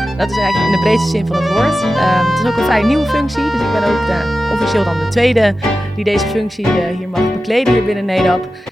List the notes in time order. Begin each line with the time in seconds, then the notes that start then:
Already playing: C2
0.07 A5
0.20 A#5
0.33 B5
0.54 E2 B2 D3 G#3 B3 E4
1.33 D5
1.40 C#5
1.45 D5
1.55 A1 E3 A3 C4 E4
1.82 E1 E3 A3 C4 E4
1.95 C5
2.45 A#4
2.58 D2 D3 A3 D4 F#4
2.82 D5
3.08 C5
3.35 A#4
3.59 G1 D3 F3 A#3 D4 G4
3.85 D2 D3 F3 A#3 D4 G4
4.60 G1 D3 F3 A#3 D4 G4
5.63 G1 D3 G3 A3 D4 G4
6.14 D2 D3 G3 A3 D4 G4
6.64 F#1 D3 A3 D4 F#4
7.15 F#1 D3 A3 D4 F#4
7.65 B1 B2 D3 B3 D4 F#4
8.16 F#1 B2 D3 B3 D4 F#4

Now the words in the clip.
Dat is eigenlijk in de breedste zin van het woord. Um, het is ook een vrij nieuwe functie, dus ik ben ook nou, officieel dan de tweede die deze functie hier mag bekleden hier binnen NEDAP.